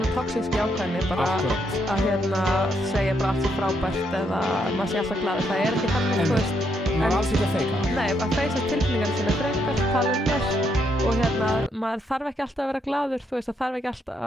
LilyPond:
<<
  \new Staff \with { instrumentName = "Electric slide guitar" } { \time 4/4 \key g \mixolydian \tempo 4 = 123 r1 | r1 | r1 | r1 |
r1 | g''8 a''16 g''16 e''16 d''16 e''16 d''16 c''2 | }
  \new Staff \with { instrumentName = "Twelve-string acoustic guitar" } { \time 4/4 \key g \mixolydian <f c' f' a'>8 <c' f' a'>8 <f c' f' a'>8 <c' f' a'>8 <fis d' fis' a'>8 <d' fis' a'>8 <fis d' fis' a'>8 <d' fis' a'>8 | <g, d g b d' g'>8 <g b d' g'>8 <g, d g b d' g'>8 <g b d' g'>8 <g c' e' g'>8 <c' e' g'>8 <c g c' e' g'>8 <c' e' g'>8 | <f c' f' a'>8 <c' f' a'>8 <f c' f' a'>8 <c' f' a'>8 <fis d' fis' a'>8 <d' fis' a'>8 <fis d' fis' a'>8 <d' fis' a'>8 | <g, d g b d' g'>8 <g b d' g'>8 <g, d g b d' g'>8 <g b d' g'>8 <g c' e' g'>8 <c' e' g'>8 <c g c' e' g'>8 <c' e' g'>8 |
<f c' f' a'>8 <c' f' a'>8 <f c' f' a'>8 <c' f' a'>8 <fis d' fis' a'>8 <d' fis' a'>8 <fis d' fis' a'>8 <d' fis' a'>8 | <g, d g b d' g'>8 <g b d' g'>8 <g, d g b d' g'>8 <g b d' g'>8 <g c' e' g'>8 <c' e' g'>8 <c g c' e' g'>8 <c' e' g'>8 | }
  \new Staff \with { instrumentName = "Overdriven electric guitar" } { \clef bass \time 4/4 \key g \mixolydian f,4 a8 f8 fis8 d'8 fis8 a8 | g,4 b8 g8 c8 c'8 e8 g8 | f,4 a8 f8 fis8 d'8 fis8 a8 | g,4 b8 g8 c8 c'8 e8 g8 |
f,4 a8 f8 fis8 d'8 fis8 a8 | g,4 b8 g8 c8 c'8 e8 g8 | }
  \new Staff \with { instrumentName = "Upright bass" } { \clef bass \time 4/4 \key g \mixolydian f,2 fis,4 a,,8 a,,8 | g,2 c,4 g,8 e,8 | r1 | g,2 c,4 g,8 g,8 |
f,2 fis,4 a,,8 a,,8 | g,2 c,4 g,8 c,8 | }
  \new DrumStaff \with { instrumentName = "Drums" } \drummode { \time 4/4 <hh bd>8 hh8 <hh bd ss>8 hh8 <hh bd>8 hh16 hh16 <hh bd ss>8 hh16 hh16 | <hh bd>8 hh16 hh16 <hh bd ss>8 hh8 <hh bd>8 hh8 <hh bd ss>8 hh8 | r4 r4 r4 sn8 sn16 sn16 | <cymc bd>8 hh16 hh16 <hh bd sn>8 hh16 hh16 <hh bd>8 hh16 hh16 <hh bd sn>8 hh8 |
<hh bd>8 hh16 hh16 <hh bd sn>8 hh16 hh16 <hh bd>8 hh16 hh16 <hh bd sn>8 hh8 | <hh bd>8 hh16 hh16 <hh bd sn>8 hh16 <hh sn>16 <hh bd>8 hh16 hh16 <hh bd sn>8 hh8 | }
>>